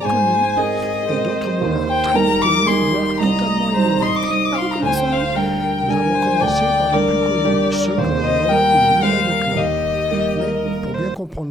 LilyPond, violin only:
\new Staff \with { instrumentName = "Violin" } { \time 3/4 \key ees \major \tempo 4 = 114 aes''4 ees''2 | r8 g''8 bes''8 d'''8 c'''4 | bes''4. c'''16 d'''16 ees'''16 d'''16 c'''16 bes''16 | aes''16 g''16 f''8 g''4 aes''4 |
g''4 d''2 | r8 ees''8 g''4 f''4 | ees''2 r4 | }